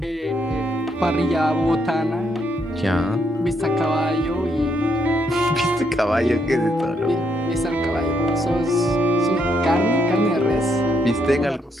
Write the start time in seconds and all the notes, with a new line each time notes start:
0.22 A2 C4 G4
0.71 E4
0.94 E2 D4
1.19 C4 D4
1.42 A2 E4
1.66 A#3 E4
1.90 A#2 A3 F4
2.15 A3
2.39 D4 E4
2.62 F2 A#3
2.87 D4
3.10 A#2 E4
3.35 E4
3.59 A2 D4 G4
4.08 E4
4.32 E2 C4
4.57 D4
4.81 A2 E4
5.04 E4
5.28 A#2 F4
5.56 F4
5.77 C4 E4
6.02 F2 D4
6.25 D4
6.50 E3 E4
6.74 E4
6.97 A2 E3 C4 G4
7.46 E4
7.70 E2 E4
7.88 E4
7.95 D4
8.18 A2 E4
8.43 C4 E4
8.66 A#2 F3 D4 F4
9.14 E4
9.39 F2 F4
9.63 D4 E4
9.87 A#2 E4
10.11 D4 E4
10.35 A2 G3 C4 G4
10.84 E4
11.09 E2 D4
11.31 C4 D4
11.43 A#3